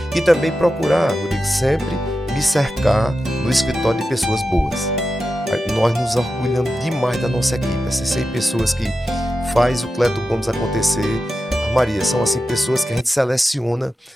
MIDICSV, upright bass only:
0, 0, Header, 1, 2, 480
1, 0, Start_track
1, 0, Tempo, 485830
1, 1292, Time_signature, 3, 2, 24, 8
1, 12851, End_track
2, 0, Start_track
2, 0, Title_t, "Upright bass"
2, 0, Program_c, 0, 32
2, 0, Note_on_c, 0, 38, 89
2, 953, Note_off_c, 0, 38, 0
2, 1291, Note_on_c, 0, 31, 96
2, 2393, Note_off_c, 0, 31, 0
2, 2727, Note_on_c, 0, 36, 83
2, 3830, Note_off_c, 0, 36, 0
2, 4170, Note_on_c, 0, 31, 81
2, 5272, Note_off_c, 0, 31, 0
2, 5609, Note_on_c, 0, 38, 74
2, 6711, Note_off_c, 0, 38, 0
2, 7046, Note_on_c, 0, 36, 92
2, 8150, Note_off_c, 0, 36, 0
2, 8484, Note_on_c, 0, 29, 81
2, 9589, Note_off_c, 0, 29, 0
2, 9922, Note_on_c, 0, 31, 95
2, 11028, Note_off_c, 0, 31, 0
2, 11368, Note_on_c, 0, 38, 90
2, 12471, Note_off_c, 0, 38, 0
2, 12808, Note_on_c, 0, 31, 95
2, 12851, Note_off_c, 0, 31, 0
2, 12851, End_track
0, 0, End_of_file